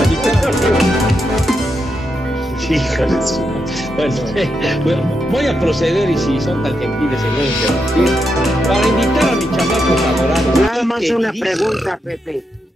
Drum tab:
CC |--------------------------------|x-------------------------------|--------------------------------|--------------------------------|
HH |x---x---x-xxx---x---x---x---xxxx|--------------------------------|--------------------------------|--------------------------------|
SD |----------------o-----o-------o-|--------------------------------|--------------------------------|--------------------------------|
BD |o-----o---------------o-----o---|--------------------------------|--------------------------------|--------------------------------|

CC |--------------------------------|--------------------------------|--------------------------------|
HH |--------------------------------|x---x---x-xxx---x---x---x---x---|x---x---x-xxx---x---x---x---x---|
SD |--------------------------------|o-------o-------o-------o-------|o-------o-------o-------o-------|
BD |--------------------------------|--------------------------------|--------------------------------|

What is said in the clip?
a invitar a mis niños. Hijo de su madre. Bueno, voy a proceder y si son tan gentiles en no interrumpir, para invitar a mis chamacos adorados. Nada y más una pregunta, Pepe.